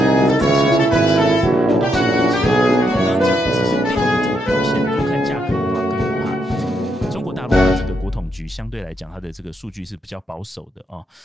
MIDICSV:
0, 0, Header, 1, 9, 480
1, 0, Start_track
1, 0, Key_signature, 3, "minor"
1, 0, Tempo, 507185
1, 397, Time_signature, 2, 2, 24, 8
1, 9445, End_track
2, 0, Start_track
2, 0, Title_t, "Piccolo"
2, 0, Program_c, 0, 72
2, 0, Note_on_c, 0, 80, 106
2, 268, Note_on_c, 0, 81, 112
2, 282, Note_off_c, 0, 80, 0
2, 387, Note_on_c, 0, 85, 127
2, 401, Note_off_c, 0, 81, 0
2, 742, Note_off_c, 0, 85, 0
2, 748, Note_on_c, 0, 81, 115
2, 804, Note_off_c, 0, 81, 0
2, 863, Note_on_c, 0, 83, 110
2, 920, Note_off_c, 0, 83, 0
2, 1123, Note_on_c, 0, 81, 101
2, 1180, Note_off_c, 0, 81, 0
2, 1726, Note_on_c, 0, 79, 113
2, 1778, Note_off_c, 0, 79, 0
2, 1835, Note_on_c, 0, 78, 127
2, 2209, Note_on_c, 0, 79, 102
2, 2223, Note_off_c, 0, 78, 0
2, 2306, Note_off_c, 0, 79, 0
2, 2311, Note_on_c, 0, 80, 124
2, 2673, Note_on_c, 0, 78, 102
2, 2687, Note_off_c, 0, 80, 0
2, 2785, Note_off_c, 0, 78, 0
2, 2791, Note_on_c, 0, 85, 127
2, 2848, Note_off_c, 0, 85, 0
2, 3039, Note_on_c, 0, 83, 111
2, 3599, Note_off_c, 0, 83, 0
2, 3635, Note_on_c, 0, 81, 83
2, 3746, Note_off_c, 0, 81, 0
2, 3761, Note_on_c, 0, 80, 113
2, 4118, Note_on_c, 0, 81, 83
2, 4132, Note_off_c, 0, 80, 0
2, 4221, Note_off_c, 0, 81, 0
2, 4227, Note_on_c, 0, 83, 106
2, 4565, Note_off_c, 0, 83, 0
2, 4604, Note_on_c, 0, 81, 81
2, 4698, Note_off_c, 0, 81, 0
2, 4704, Note_on_c, 0, 80, 85
2, 5076, Note_on_c, 0, 77, 71
2, 5090, Note_off_c, 0, 80, 0
2, 5213, Note_on_c, 0, 78, 82
2, 5227, Note_off_c, 0, 77, 0
2, 6883, Note_off_c, 0, 78, 0
2, 7118, Note_on_c, 0, 90, 112
2, 7384, Note_off_c, 0, 90, 0
2, 9445, End_track
3, 0, Start_track
3, 0, Title_t, "Woodwind section"
3, 0, Program_c, 1, 71
3, 0, Note_on_c, 1, 68, 105
3, 266, Note_on_c, 1, 69, 122
3, 277, Note_off_c, 1, 68, 0
3, 382, Note_on_c, 1, 73, 127
3, 392, Note_off_c, 1, 69, 0
3, 747, Note_on_c, 1, 69, 107
3, 749, Note_off_c, 1, 73, 0
3, 803, Note_off_c, 1, 69, 0
3, 866, Note_on_c, 1, 71, 104
3, 976, Note_off_c, 1, 71, 0
3, 1103, Note_on_c, 1, 69, 109
3, 1332, Note_off_c, 1, 69, 0
3, 1703, Note_on_c, 1, 67, 101
3, 1820, Note_off_c, 1, 67, 0
3, 1825, Note_on_c, 1, 66, 109
3, 2164, Note_off_c, 1, 66, 0
3, 2180, Note_on_c, 1, 67, 107
3, 2291, Note_on_c, 1, 68, 122
3, 2307, Note_off_c, 1, 67, 0
3, 2636, Note_off_c, 1, 68, 0
3, 2650, Note_on_c, 1, 66, 99
3, 2710, Note_off_c, 1, 66, 0
3, 2761, Note_on_c, 1, 73, 121
3, 2876, Note_off_c, 1, 73, 0
3, 3021, Note_on_c, 1, 71, 116
3, 3589, Note_off_c, 1, 71, 0
3, 3623, Note_on_c, 1, 69, 87
3, 3729, Note_on_c, 1, 68, 105
3, 3740, Note_off_c, 1, 69, 0
3, 4075, Note_off_c, 1, 68, 0
3, 4097, Note_on_c, 1, 69, 88
3, 4155, Note_off_c, 1, 69, 0
3, 4223, Note_on_c, 1, 71, 103
3, 4563, Note_off_c, 1, 71, 0
3, 4604, Note_on_c, 1, 69, 76
3, 4711, Note_off_c, 1, 69, 0
3, 4713, Note_on_c, 1, 68, 88
3, 5048, Note_off_c, 1, 68, 0
3, 5068, Note_on_c, 1, 65, 75
3, 5123, Note_off_c, 1, 65, 0
3, 5193, Note_on_c, 1, 66, 84
3, 6835, Note_off_c, 1, 66, 0
3, 7122, Note_on_c, 1, 78, 98
3, 7320, Note_off_c, 1, 78, 0
3, 9445, End_track
4, 0, Start_track
4, 0, Title_t, "Trumpet section"
4, 0, Program_c, 2, 61
4, 0, Note_on_c, 2, 68, 127
4, 259, Note_on_c, 2, 69, 127
4, 270, Note_off_c, 2, 68, 0
4, 317, Note_off_c, 2, 69, 0
4, 379, Note_on_c, 2, 73, 127
4, 722, Note_off_c, 2, 73, 0
4, 741, Note_on_c, 2, 69, 127
4, 798, Note_off_c, 2, 69, 0
4, 858, Note_on_c, 2, 71, 125
4, 1090, Note_off_c, 2, 71, 0
4, 1109, Note_on_c, 2, 69, 127
4, 1353, Note_off_c, 2, 69, 0
4, 1704, Note_on_c, 2, 67, 127
4, 1821, Note_off_c, 2, 67, 0
4, 1832, Note_on_c, 2, 66, 127
4, 2192, Note_on_c, 2, 67, 124
4, 2193, Note_off_c, 2, 66, 0
4, 2305, Note_off_c, 2, 67, 0
4, 2312, Note_on_c, 2, 68, 125
4, 2673, Note_off_c, 2, 68, 0
4, 2704, Note_on_c, 2, 66, 120
4, 2802, Note_off_c, 2, 66, 0
4, 2807, Note_on_c, 2, 73, 120
4, 2912, Note_off_c, 2, 73, 0
4, 3035, Note_on_c, 2, 71, 122
4, 3596, Note_off_c, 2, 71, 0
4, 3634, Note_on_c, 2, 69, 117
4, 3688, Note_off_c, 2, 69, 0
4, 3746, Note_on_c, 2, 68, 113
4, 4084, Note_off_c, 2, 68, 0
4, 4117, Note_on_c, 2, 69, 112
4, 4235, Note_off_c, 2, 69, 0
4, 4237, Note_on_c, 2, 71, 108
4, 4570, Note_off_c, 2, 71, 0
4, 4589, Note_on_c, 2, 69, 97
4, 4711, Note_off_c, 2, 69, 0
4, 4719, Note_on_c, 2, 68, 100
4, 5076, Note_off_c, 2, 68, 0
4, 5083, Note_on_c, 2, 65, 88
4, 5190, Note_off_c, 2, 65, 0
4, 5204, Note_on_c, 2, 66, 91
4, 6841, Note_off_c, 2, 66, 0
4, 7121, Note_on_c, 2, 66, 107
4, 7320, Note_off_c, 2, 66, 0
4, 9445, End_track
5, 0, Start_track
5, 0, Title_t, "Euphonium"
5, 0, Program_c, 3, 58
5, 0, Note_on_c, 3, 63, 124
5, 367, Note_off_c, 3, 63, 0
5, 399, Note_on_c, 3, 64, 127
5, 1319, Note_off_c, 3, 64, 0
5, 1355, Note_on_c, 3, 66, 127
5, 1591, Note_on_c, 3, 62, 111
5, 1605, Note_off_c, 3, 66, 0
5, 1838, Note_on_c, 3, 61, 98
5, 1852, Note_off_c, 3, 62, 0
5, 2311, Note_off_c, 3, 61, 0
5, 2316, Note_on_c, 3, 59, 107
5, 2801, Note_on_c, 3, 64, 124
5, 2815, Note_off_c, 3, 59, 0
5, 3284, Note_on_c, 3, 62, 101
5, 3298, Note_off_c, 3, 64, 0
5, 3519, Note_off_c, 3, 62, 0
5, 3531, Note_on_c, 3, 61, 95
5, 3746, Note_off_c, 3, 61, 0
5, 3768, Note_on_c, 3, 59, 94
5, 4051, Note_off_c, 3, 59, 0
5, 4236, Note_on_c, 3, 57, 84
5, 4681, Note_off_c, 3, 57, 0
5, 4706, Note_on_c, 3, 61, 88
5, 5190, Note_on_c, 3, 57, 75
5, 5205, Note_off_c, 3, 61, 0
5, 6872, Note_off_c, 3, 57, 0
5, 9445, End_track
6, 0, Start_track
6, 0, Title_t, "French horn section"
6, 0, Program_c, 4, 60
6, 166, Note_on_c, 4, 63, 93
6, 167, Note_on_c, 4, 56, 92
6, 167, Note_on_c, 4, 66, 99
6, 250, Note_off_c, 4, 63, 0
6, 251, Note_off_c, 4, 56, 0
6, 251, Note_off_c, 4, 66, 0
6, 634, Note_on_c, 4, 64, 103
6, 638, Note_on_c, 4, 56, 105
6, 641, Note_on_c, 4, 61, 106
6, 721, Note_off_c, 4, 64, 0
6, 724, Note_off_c, 4, 56, 0
6, 727, Note_off_c, 4, 61, 0
6, 1128, Note_on_c, 4, 56, 86
6, 1128, Note_on_c, 4, 61, 89
6, 1129, Note_on_c, 4, 64, 92
6, 1211, Note_off_c, 4, 56, 0
6, 1211, Note_off_c, 4, 61, 0
6, 1213, Note_off_c, 4, 64, 0
6, 1598, Note_on_c, 4, 61, 102
6, 1601, Note_on_c, 4, 64, 98
6, 1603, Note_on_c, 4, 54, 101
6, 1683, Note_off_c, 4, 61, 0
6, 1686, Note_off_c, 4, 64, 0
6, 1688, Note_off_c, 4, 54, 0
6, 2071, Note_on_c, 4, 64, 91
6, 2075, Note_on_c, 4, 54, 88
6, 2076, Note_on_c, 4, 61, 87
6, 2158, Note_off_c, 4, 64, 0
6, 2162, Note_off_c, 4, 54, 0
6, 2162, Note_off_c, 4, 61, 0
6, 2559, Note_on_c, 4, 59, 104
6, 2562, Note_on_c, 4, 54, 96
6, 2562, Note_on_c, 4, 62, 104
6, 2645, Note_off_c, 4, 59, 0
6, 2646, Note_off_c, 4, 54, 0
6, 2647, Note_off_c, 4, 62, 0
6, 3039, Note_on_c, 4, 59, 90
6, 3040, Note_on_c, 4, 62, 82
6, 3043, Note_on_c, 4, 54, 85
6, 3124, Note_off_c, 4, 59, 0
6, 3125, Note_off_c, 4, 62, 0
6, 3127, Note_off_c, 4, 54, 0
6, 3515, Note_on_c, 4, 62, 88
6, 3517, Note_on_c, 4, 56, 89
6, 3521, Note_on_c, 4, 59, 83
6, 3601, Note_off_c, 4, 62, 0
6, 3602, Note_off_c, 4, 56, 0
6, 3605, Note_off_c, 4, 59, 0
6, 3992, Note_on_c, 4, 62, 78
6, 3995, Note_on_c, 4, 56, 73
6, 4001, Note_on_c, 4, 59, 79
6, 4079, Note_off_c, 4, 62, 0
6, 4081, Note_off_c, 4, 56, 0
6, 4085, Note_off_c, 4, 59, 0
6, 4479, Note_on_c, 4, 57, 73
6, 4479, Note_on_c, 4, 61, 72
6, 4480, Note_on_c, 4, 54, 73
6, 4564, Note_off_c, 4, 57, 0
6, 4564, Note_off_c, 4, 61, 0
6, 4565, Note_off_c, 4, 54, 0
6, 4961, Note_on_c, 4, 59, 68
6, 4962, Note_on_c, 4, 53, 61
6, 4963, Note_on_c, 4, 61, 60
6, 5046, Note_off_c, 4, 53, 0
6, 5046, Note_off_c, 4, 59, 0
6, 5047, Note_off_c, 4, 61, 0
6, 5434, Note_on_c, 4, 57, 64
6, 5435, Note_on_c, 4, 61, 68
6, 5436, Note_on_c, 4, 54, 65
6, 5521, Note_off_c, 4, 57, 0
6, 5521, Note_off_c, 4, 61, 0
6, 5522, Note_off_c, 4, 54, 0
6, 5902, Note_on_c, 4, 57, 59
6, 5904, Note_on_c, 4, 54, 59
6, 5906, Note_on_c, 4, 61, 56
6, 5991, Note_off_c, 4, 57, 0
6, 5992, Note_off_c, 4, 54, 0
6, 5994, Note_off_c, 4, 61, 0
6, 6388, Note_on_c, 4, 54, 63
6, 6388, Note_on_c, 4, 61, 61
6, 6389, Note_on_c, 4, 57, 59
6, 6475, Note_off_c, 4, 54, 0
6, 6475, Note_off_c, 4, 61, 0
6, 6476, Note_off_c, 4, 57, 0
6, 6870, Note_on_c, 4, 54, 54
6, 6871, Note_on_c, 4, 57, 52
6, 6874, Note_on_c, 4, 61, 54
6, 6957, Note_off_c, 4, 54, 0
6, 6958, Note_off_c, 4, 57, 0
6, 6960, Note_off_c, 4, 61, 0
6, 7103, Note_on_c, 4, 54, 95
6, 7104, Note_on_c, 4, 57, 100
6, 7104, Note_on_c, 4, 61, 99
6, 7308, Note_off_c, 4, 54, 0
6, 7308, Note_off_c, 4, 57, 0
6, 7308, Note_off_c, 4, 61, 0
6, 9445, End_track
7, 0, Start_track
7, 0, Title_t, "Trombone section"
7, 0, Program_c, 5, 61
7, 0, Note_on_c, 5, 54, 105
7, 0, Note_on_c, 5, 63, 117
7, 216, Note_off_c, 5, 54, 0
7, 216, Note_off_c, 5, 63, 0
7, 377, Note_on_c, 5, 64, 117
7, 380, Note_on_c, 5, 52, 104
7, 1348, Note_off_c, 5, 52, 0
7, 1352, Note_on_c, 5, 54, 105
7, 2267, Note_off_c, 5, 64, 0
7, 2315, Note_on_c, 5, 62, 108
7, 3234, Note_off_c, 5, 54, 0
7, 3269, Note_on_c, 5, 56, 94
7, 4196, Note_off_c, 5, 62, 0
7, 4227, Note_on_c, 5, 54, 81
7, 4231, Note_off_c, 5, 56, 0
7, 4232, Note_on_c, 5, 57, 79
7, 4677, Note_off_c, 5, 54, 0
7, 4679, Note_off_c, 5, 57, 0
7, 4713, Note_on_c, 5, 53, 70
7, 4717, Note_on_c, 5, 59, 70
7, 5192, Note_on_c, 5, 54, 67
7, 5193, Note_off_c, 5, 53, 0
7, 5195, Note_off_c, 5, 59, 0
7, 5196, Note_on_c, 5, 57, 71
7, 5596, Note_off_c, 5, 57, 0
7, 5625, Note_off_c, 5, 54, 0
7, 5655, Note_on_c, 5, 57, 75
7, 5714, Note_off_c, 5, 57, 0
7, 5769, Note_on_c, 5, 56, 71
7, 6115, Note_off_c, 5, 56, 0
7, 6141, Note_on_c, 5, 57, 82
7, 6198, Note_off_c, 5, 57, 0
7, 6251, Note_on_c, 5, 59, 76
7, 6596, Note_off_c, 5, 59, 0
7, 6631, Note_on_c, 5, 56, 79
7, 6744, Note_off_c, 5, 56, 0
7, 6764, Note_on_c, 5, 57, 68
7, 6999, Note_off_c, 5, 57, 0
7, 6999, Note_on_c, 5, 56, 57
7, 7052, Note_off_c, 5, 56, 0
7, 7112, Note_on_c, 5, 54, 97
7, 7116, Note_on_c, 5, 57, 102
7, 7314, Note_off_c, 5, 54, 0
7, 7316, Note_off_c, 5, 57, 0
7, 9445, End_track
8, 0, Start_track
8, 0, Title_t, "Tuba"
8, 0, Program_c, 6, 58
8, 0, Note_on_c, 6, 36, 116
8, 312, Note_off_c, 6, 36, 0
8, 387, Note_on_c, 6, 37, 126
8, 791, Note_off_c, 6, 37, 0
8, 870, Note_on_c, 6, 32, 116
8, 1273, Note_off_c, 6, 32, 0
8, 1350, Note_on_c, 6, 34, 117
8, 1752, Note_off_c, 6, 34, 0
8, 1831, Note_on_c, 6, 34, 104
8, 2233, Note_off_c, 6, 34, 0
8, 2307, Note_on_c, 6, 35, 117
8, 2710, Note_off_c, 6, 35, 0
8, 2791, Note_on_c, 6, 42, 100
8, 3155, Note_off_c, 6, 42, 0
8, 3276, Note_on_c, 6, 35, 107
8, 3675, Note_off_c, 6, 35, 0
8, 3756, Note_on_c, 6, 35, 81
8, 4155, Note_off_c, 6, 35, 0
8, 4235, Note_on_c, 6, 37, 93
8, 4634, Note_off_c, 6, 37, 0
8, 4711, Note_on_c, 6, 37, 75
8, 5112, Note_off_c, 6, 37, 0
8, 5191, Note_on_c, 6, 42, 82
8, 5592, Note_off_c, 6, 42, 0
8, 5665, Note_on_c, 6, 37, 67
8, 6069, Note_off_c, 6, 37, 0
8, 6147, Note_on_c, 6, 42, 74
8, 6550, Note_off_c, 6, 42, 0
8, 6627, Note_on_c, 6, 37, 65
8, 7030, Note_off_c, 6, 37, 0
8, 7113, Note_on_c, 6, 42, 112
8, 7314, Note_off_c, 6, 42, 0
8, 9445, End_track
9, 0, Start_track
9, 0, Title_t, "Drums"
9, 154, Note_on_c, 9, 38, 71
9, 248, Note_off_c, 9, 38, 0
9, 388, Note_on_c, 9, 35, 91
9, 388, Note_on_c, 9, 38, 90
9, 483, Note_off_c, 9, 35, 0
9, 483, Note_off_c, 9, 38, 0
9, 635, Note_on_c, 9, 38, 67
9, 729, Note_off_c, 9, 38, 0
9, 874, Note_on_c, 9, 35, 87
9, 874, Note_on_c, 9, 38, 96
9, 968, Note_off_c, 9, 35, 0
9, 968, Note_off_c, 9, 38, 0
9, 1109, Note_on_c, 9, 38, 68
9, 1204, Note_off_c, 9, 38, 0
9, 1353, Note_on_c, 9, 35, 100
9, 1353, Note_on_c, 9, 49, 35
9, 1447, Note_off_c, 9, 35, 0
9, 1447, Note_off_c, 9, 49, 0
9, 1595, Note_on_c, 9, 38, 64
9, 1689, Note_off_c, 9, 38, 0
9, 1828, Note_on_c, 9, 35, 82
9, 1828, Note_on_c, 9, 38, 90
9, 1923, Note_off_c, 9, 35, 0
9, 1923, Note_off_c, 9, 38, 0
9, 2069, Note_on_c, 9, 38, 68
9, 2164, Note_off_c, 9, 38, 0
9, 2304, Note_on_c, 9, 35, 92
9, 2304, Note_on_c, 9, 38, 86
9, 2398, Note_off_c, 9, 35, 0
9, 2398, Note_off_c, 9, 38, 0
9, 2549, Note_on_c, 9, 38, 69
9, 2644, Note_off_c, 9, 38, 0
9, 2789, Note_on_c, 9, 35, 91
9, 2789, Note_on_c, 9, 38, 88
9, 2884, Note_off_c, 9, 35, 0
9, 2884, Note_off_c, 9, 38, 0
9, 3031, Note_on_c, 9, 38, 66
9, 3125, Note_off_c, 9, 38, 0
9, 3270, Note_on_c, 9, 35, 86
9, 3270, Note_on_c, 9, 49, 37
9, 3364, Note_off_c, 9, 35, 0
9, 3364, Note_off_c, 9, 49, 0
9, 3510, Note_on_c, 9, 38, 62
9, 3604, Note_off_c, 9, 38, 0
9, 3753, Note_on_c, 9, 35, 86
9, 3753, Note_on_c, 9, 38, 77
9, 3847, Note_off_c, 9, 35, 0
9, 3847, Note_off_c, 9, 38, 0
9, 3995, Note_on_c, 9, 38, 59
9, 4090, Note_off_c, 9, 38, 0
9, 4235, Note_on_c, 9, 35, 83
9, 4235, Note_on_c, 9, 38, 77
9, 4330, Note_off_c, 9, 35, 0
9, 4330, Note_off_c, 9, 38, 0
9, 4478, Note_on_c, 9, 38, 62
9, 4573, Note_off_c, 9, 38, 0
9, 4716, Note_on_c, 9, 35, 79
9, 4716, Note_on_c, 9, 38, 73
9, 4810, Note_off_c, 9, 35, 0
9, 4810, Note_off_c, 9, 38, 0
9, 4953, Note_on_c, 9, 38, 58
9, 5047, Note_off_c, 9, 38, 0
9, 5192, Note_on_c, 9, 35, 86
9, 5192, Note_on_c, 9, 49, 31
9, 5287, Note_off_c, 9, 35, 0
9, 5287, Note_off_c, 9, 49, 0
9, 5433, Note_on_c, 9, 38, 60
9, 5528, Note_off_c, 9, 38, 0
9, 5672, Note_on_c, 9, 35, 85
9, 5672, Note_on_c, 9, 38, 77
9, 5766, Note_off_c, 9, 35, 0
9, 5766, Note_off_c, 9, 38, 0
9, 5914, Note_on_c, 9, 38, 59
9, 6009, Note_off_c, 9, 38, 0
9, 6152, Note_on_c, 9, 35, 85
9, 6152, Note_on_c, 9, 38, 68
9, 6246, Note_off_c, 9, 35, 0
9, 6246, Note_off_c, 9, 38, 0
9, 6637, Note_on_c, 9, 35, 79
9, 6637, Note_on_c, 9, 38, 77
9, 6732, Note_off_c, 9, 35, 0
9, 6732, Note_off_c, 9, 38, 0
9, 7114, Note_on_c, 9, 35, 111
9, 7114, Note_on_c, 9, 38, 102
9, 7114, Note_on_c, 9, 49, 89
9, 7209, Note_off_c, 9, 35, 0
9, 7209, Note_off_c, 9, 38, 0
9, 7209, Note_off_c, 9, 49, 0
9, 9445, End_track
0, 0, End_of_file